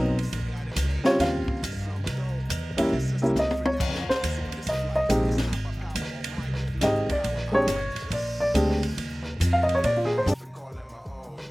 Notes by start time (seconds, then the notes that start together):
Already playing: B1 F#3 B3 C4 D#4
0.19 ride
0.33 A#1, kick, ride
0.76 C#2, kick, hi-hat pedal, ride
1.04 G3 C4 C#4 F4 C#5, muted upright bass stroke, snare
1.19 D#2 F5, kick, snare, ride
1.48 kick
1.63 G2, kick, hi-hat pedal, ride
2.06 C2, kick, ride
2.49 E2, kick, hi-hat pedal, ride
2.77 G3 A#3 C#4 E4, ride
2.93 C2, kick
3.22 G3 A#3 C#4 E4
3.36 C#2 D#5, hi-hat pedal, high tom
3.51 high tom
3.66 C#5, high tom
3.80 F2, kick, crash
3.95 snare
4.08 C5, muted upright bass stroke, snare
4.23 D#2, kick, hi-hat pedal, ride
4.52 ride
4.67 C2 D#5, kick, ride
4.96 D#5
5.09 A#1 G#3 C4 D#4 G4, kick, hi-hat pedal, ride
5.38 snare, ride
5.52 G#1, kick, ride
5.95 D#2, kick, hi-hat pedal, ride
6.24 ride
6.38 C2, kick
6.81 G#1 G#3 C4 D#4 G4 D#5, kick, snare, hi-hat pedal, ride
7.09 D5, muted upright bass stroke, kick, ride
7.24 A#1, kick, ride
7.52 G#3 C4 D4 G4 C#5
7.67 G1, kick, hi-hat pedal, ride
7.95 muted upright bass stroke, ride
8.10 A#1 D5, kick, ride
8.40 D5
8.54 D2 G#3 C4 D4 G4, kick, hi-hat pedal, ride
8.83 ride
8.97 D#2, kick, ride
9.40 F2, kick, hi-hat pedal, ride
9.53 F5
9.63 D#5
9.69 ride
9.75 C#5
9.84 A#2 D5, kick, ride
9.97 F4
10.05 G#4
10.18 C5
10.26 G2 C4 D4 G4 G#4, hi-hat pedal
10.31 D5